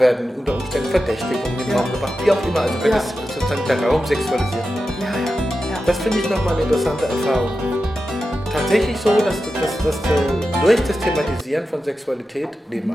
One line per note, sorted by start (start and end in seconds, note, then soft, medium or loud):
0.47 0.79 G1 medium
0.47 0.94 G2 medium
0.47 0.71 G3 medium
0.60 0.71 A4 medium
0.71 0.94 D3 medium
0.71 0.95 G3 medium
0.71 1.07 G3 medium
0.71 0.95 B3 medium
0.71 0.96 G4 medium
0.71 0.84 B4 medium
0.84 1.18 B3 medium
0.84 0.95 C#5 medium
0.96 1.28 D2 medium
0.96 1.19 D3 medium
0.96 1.31 D4 medium
0.96 1.08 D5 medium
1.08 1.33 G4 medium
1.08 1.20 E5 medium
1.20 1.33 D3 medium
1.20 1.33 G3 medium
1.20 1.45 G3 medium
1.20 1.34 B3 medium
1.20 1.32 G4 medium
1.20 1.33 F5 medium
1.33 1.46 B3 soft
1.33 1.44 G4 soft
1.33 1.45 G4 medium
1.33 1.45 D#5 medium
1.45 1.77 C2 medium
1.45 1.92 C3 medium
1.45 1.68 E4 medium
1.45 1.59 E5 medium
1.58 1.92 G4 medium
1.58 1.70 D5 medium
1.69 1.93 E3 medium
1.69 1.93 G3 medium
1.69 1.94 C4 medium
1.69 2.05 E4 medium
1.69 1.94 E4 medium
1.69 1.77 E5 medium
1.78 1.85 F5 loud
1.83 2.16 C4 medium
1.83 1.94 D5 medium
1.94 2.26 G1 medium
1.94 2.41 G2 medium
1.94 2.17 G3 medium
1.94 2.07 C5 medium
2.07 2.41 E4 medium
2.07 2.18 D5 loud
2.18 2.42 E3 medium
2.18 2.43 G3 medium
2.18 2.42 G3 loud
2.18 2.43 C4 medium
2.18 2.43 E4 medium
2.18 2.32 B4 medium
2.31 2.43 G4 medium
2.31 2.43 G#4 medium
2.43 2.75 F2 medium
2.43 2.90 F2 medium
2.43 2.78 C4 medium
2.43 2.56 A4 medium
2.56 2.90 G4 medium
2.56 2.67 C5 medium
2.67 2.91 F3 medium
2.67 3.03 A3 medium
2.67 2.91 A3 medium
2.67 2.92 C4 medium
2.67 2.92 F4 medium
2.67 2.80 D5 medium
2.80 3.15 F4 medium
2.80 2.92 B4 medium
2.92 3.24 C2 medium
2.92 3.16 E2 medium
2.92 3.16 G4 medium
2.92 3.05 C5 medium
3.05 3.39 A3 medium
3.05 3.16 F4 soft
3.16 3.41 F2 medium
3.16 3.42 G4 medium
3.16 3.28 A4 medium
3.29 3.42 F4 medium
3.29 3.40 C5 medium
3.40 3.73 G2 medium
3.40 3.88 G2 medium
3.40 3.77 B3 medium
3.40 3.48 B4 medium
3.49 3.56 C5 medium
3.55 3.90 G4 medium
3.55 3.65 B4 medium
3.65 3.89 D3 medium
3.65 4.03 G3 medium
3.65 3.90 G3 medium
3.65 3.90 B3 medium
3.65 3.90 G4 medium
3.65 3.78 A4 medium
3.79 4.13 D4 medium
3.79 3.90 F4 medium
3.90 4.23 D2 medium
3.90 4.13 D3 medium
3.90 3.98 E4 medium
3.90 4.14 G4 medium
4.03 4.63 G3 medium
4.14 4.38 D3 medium
4.14 4.39 G3 medium
4.14 4.39 B3 medium
4.14 5.51 G4 medium
4.14 4.39 G4 loud
4.14 4.27 A5 medium
4.27 4.38 D4 medium
4.27 4.38 F#5 medium
4.38 4.71 G2 medium
4.38 4.87 G2 medium
4.38 4.75 D4 medium
4.38 4.52 G5 medium
4.52 4.76 B3 medium
4.52 4.63 F5 loud
4.63 4.87 D3 medium
4.63 5.13 G3 medium
4.63 4.88 G3 medium
4.63 4.88 B3 medium
4.63 4.89 G4 medium
4.63 4.76 E5 medium
4.76 5.00 B3 medium
4.76 4.87 D#5 medium
4.87 5.21 D2 medium
4.87 5.11 D3 medium
4.87 5.24 D3 medium
4.87 5.00 D5 medium
5.01 5.25 B3 medium
5.01 5.13 D#5 medium
5.13 5.26 D3 medium
5.13 5.87 G3 medium
5.13 5.26 G3 medium
5.13 5.27 B3 medium
5.13 5.25 G4 loud
5.13 5.26 E5 medium
5.26 5.38 B3 medium
5.26 5.37 G4 medium
5.26 5.38 F5 loud
5.38 5.70 C2 medium
5.38 5.85 C3 medium
5.38 5.62 E4 medium
5.38 5.50 E5 medium
5.51 6.25 G4 medium
5.51 5.62 F5 loud
5.62 5.86 E3 medium
5.62 5.86 G3 medium
5.62 5.87 C4 medium
5.62 5.98 E4 medium
5.62 5.87 E4 medium
5.62 5.75 D5 medium
5.75 6.10 C4 medium
5.75 5.86 B4 medium
5.86 6.19 G1 medium
5.86 6.34 G2 medium
5.86 6.11 G3 medium
5.86 5.99 C5 medium
6.00 6.11 E4 medium
6.00 6.34 E4 medium
6.11 6.24 E3 medium
6.11 6.36 G3 medium
6.11 6.25 G3 medium
6.11 6.25 C4 medium
6.11 6.23 E4 medium
6.11 6.24 G4 medium
6.24 6.37 C4 soft
6.24 6.36 E4 medium
6.24 6.98 G4 medium
6.24 6.35 C5 loud
6.35 6.69 G1 medium
6.35 6.83 G2 medium
6.35 6.61 G3 medium
6.35 6.48 B4 medium
6.48 6.74 B3 medium
6.48 6.60 C5 medium
6.60 6.73 D3 medium
6.60 7.10 G3 medium
6.60 6.74 G3 medium
6.60 6.74 B3 medium
6.60 6.73 G4 medium
6.60 6.72 D5 medium
6.73 7.34 B3 medium
6.73 6.86 B3 medium
6.73 6.85 G4 medium
6.73 6.84 C5 medium
6.85 7.18 D2 medium
6.85 7.08 D3 medium
6.85 7.71 D4 medium
6.85 6.98 B4 medium
6.98 7.22 G4 medium
6.98 7.10 C5 medium
7.09 7.33 D3 medium
7.09 7.58 G3 medium
7.09 7.33 G3 medium
7.09 7.34 B3 medium
7.09 7.34 G4 medium
7.09 7.23 A4 medium
7.23 7.47 G4 medium
7.23 7.56 G4 medium
7.34 7.67 G1 medium
7.34 7.81 G2 medium
7.34 7.69 B3 medium
7.47 7.83 G4 medium
7.59 7.72 D3 medium
7.59 7.96 G3 medium
7.59 7.72 G3 medium
7.59 7.72 B3 medium
7.59 7.71 G4 medium
7.72 7.84 B3 medium
7.72 8.06 D4 medium
7.72 7.83 G4 medium
7.83 8.15 D2 medium
7.83 8.07 D3 medium
7.83 8.08 G4 medium
7.96 8.30 G3 medium
7.96 8.08 D#5 medium
8.08 8.32 D3 medium
8.08 8.32 G3 medium
8.08 8.32 B3 loud
8.08 8.43 G4 medium
8.08 8.33 G4 medium
8.08 8.21 E5 medium
8.21 8.31 D4 medium
8.21 8.32 F5 medium
8.32 8.64 G1 medium
8.32 8.80 G2 loud
8.32 8.68 D4 medium
8.46 8.69 B3 medium
8.46 8.57 A4 medium
8.56 8.69 D3 medium
8.56 8.92 G3 medium
8.56 8.70 G3 medium
8.56 8.66 B3 medium
8.56 8.70 B3 medium
8.56 8.67 G4 loud
8.56 8.68 G4 medium
8.56 8.70 B4 medium
8.56 8.67 D5 medium
8.56 8.67 G5 medium
8.70 8.93 B3 medium
8.70 8.82 B3 medium
8.70 8.81 G4 medium
8.70 8.81 C#5 medium
8.81 9.14 D2 medium
8.81 9.05 D3 medium
8.81 9.17 D3 medium
8.81 8.95 D5 medium
8.95 9.19 B3 medium
8.95 9.06 E5 medium
9.06 9.29 D3 medium
9.06 9.31 G3 medium
9.06 9.30 G3 medium
9.06 9.15 B3 medium
9.06 9.30 B3 medium
9.06 9.16 G4 medium
9.06 9.31 G4 loud
9.06 9.16 D5 loud
9.06 9.19 F5 medium
9.06 9.16 G5 loud
9.19 9.31 B3 medium
9.19 9.30 D#5 loud
9.30 9.62 C2 medium
9.30 9.78 C3 medium
9.30 9.54 E4 medium
9.30 9.43 E5 medium
9.43 9.55 D5 medium
9.54 9.67 E3 medium
9.54 9.68 G3 medium
9.54 9.64 C4 medium
9.54 9.68 C4 medium
9.54 9.65 E4 medium
9.54 9.90 E4 medium
9.54 9.66 E4 medium
9.54 9.65 C5 medium
9.54 9.62 E5 medium
9.54 9.65 G5 medium
9.63 9.71 F5 medium
9.67 10.41 C4 medium
9.67 9.80 C4 medium
9.67 9.79 E4 medium
9.67 9.79 D5 medium
9.79 10.00 D2 medium
9.79 10.26 G2 medium
9.79 10.03 G3 medium
9.79 9.92 C5 medium
9.92 10.26 E4 medium
9.92 10.04 D5 loud
10.03 10.25 E2 medium
10.03 10.27 E3 medium
10.03 10.29 G3 medium
10.03 10.28 G3 medium
10.03 10.14 C4 medium
10.03 10.28 C4 medium
10.03 10.14 E4 loud
10.03 10.28 E4 medium
10.03 10.17 B4 medium
10.03 10.14 C5 loud
10.03 10.14 G5 loud
10.17 10.29 G4 medium
10.17 10.28 G#4 medium
10.28 10.60 F2 medium
10.28 10.76 F2 medium
10.28 10.64 F4 medium
10.28 10.41 A4 medium
10.42 10.65 C4 medium
10.42 10.54 C5 medium
10.52 10.65 F3 medium
10.52 10.88 A3 medium
10.52 10.66 A3 medium
10.52 10.62 C4 medium
10.52 10.66 C4 medium
10.52 10.63 F4 medium
10.52 10.64 F4 medium
10.52 10.63 C5 loud
10.52 10.66 D5 medium
10.52 10.63 A5 loud
10.65 10.89 C4 medium
10.65 10.78 C4 medium
10.65 10.77 F4 medium
10.65 10.76 B4 medium
10.77 11.10 C2 medium
10.77 11.24 C3 medium
10.77 11.13 F3 medium
10.77 10.90 C5 loud
10.90 11.14 C4 medium
10.90 11.02 F4 soft
11.01 11.25 F3 medium
11.01 11.37 A3 medium
11.01 11.26 A3 medium
11.01 11.12 C4 medium
11.01 11.26 C4 medium
11.01 11.12 F4 medium
11.01 11.26 F4 medium
11.01 11.15 A4 medium
11.01 11.12 C5 loud
11.01 11.12 A5 loud
11.15 11.41 C4 medium
11.15 11.26 C5 loud
11.26 11.41 F2 medium
11.26 11.41 F4 medium
11.26 11.39 A4 medium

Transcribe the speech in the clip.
werden unter Umständen Verdächtigungen in den ja. Raum gebracht, wie auch immer, also wenn ja. es sozusagen der Raum sexualisiert wird. Ja, ja. Das finde ich nochmal eine interessante Erfahrung. Tatsächlich so, dass, dass, dass äh, durch das Thematisieren von Sexualität, neben mhm.